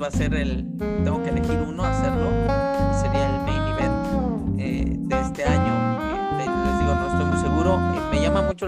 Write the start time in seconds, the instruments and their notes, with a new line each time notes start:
0.14 fretless electric bass G#1, tine electric piano D#3 F3 A#3 C4
0.31 fretless electric bass C2
0.81 tenor saxophone G#3
0.98 fretless electric bass F2
1.13 tine electric piano D#3 F3 A#3 C4, tenor saxophone A#3, muted fretless electric bass stroke
1.32 fretless electric bass D#2
1.47 fretless electric bass F1, tenor saxophone A#3
1.64 muted fretless electric bass stroke
1.80 fretless electric bass G#1, tenor saxophone C4
1.97 tine electric piano D#3 F3 A#3 C4
2.13 fretless electric bass F1, tenor saxophone A#3
2.30 fretless electric bass G#1
2.48 tenor saxophone C#4
2.79 fretless electric bass G1, tine electric piano F3 G3 A#3 C#4
3.14 tenor saxophone C#4
3.46 fretless electric bass G1, tenor saxophone D#4
3.79 fretless electric bass A#1, tine electric piano F3 G3 A#3 D#4, tenor saxophone C#4
4.12 fretless electric bass C2, tine electric piano E3 G3 A#3 C#4
4.47 fretless electric bass G2
4.64 tine electric piano E3 G3 A#3 C#4, muted fretless electric bass stroke
4.79 fretless electric bass C2
4.97 muted fretless electric bass stroke
5.12 fretless electric bass C2, tenor saxophone C4
5.32 muted fretless electric bass stroke
5.45 fretless electric bass F2, tine electric piano G3 G#3 C4 D#4, tenor saxophone C4
5.65 fretless electric bass A#2
5.98 tenor saxophone D#4
6.14 tenor saxophone G4
6.31 fretless electric bass D3
6.46 tine electric piano G3 G#3 C4 F4, tenor saxophone F4, muted fretless electric bass stroke
6.65 fretless electric bass C2
6.80 fretless electric bass D#2
7.13 fretless electric bass F2
7.30 tine electric piano G3 G#3 C4 D4, tenor saxophone F4
7.45 fretless electric bass D#2
7.64 fretless electric bass F2
7.98 tenor saxophone D#4
8.12 fretless electric bass D2, tine electric piano F3 G#3 C4 D4, tenor saxophone D4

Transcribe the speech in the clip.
va a ser el, tengo que elegir uno, hacerlo, y sería el main event eh, de este año. Eh, les digo, no estoy muy seguro. Eh, me llama mucho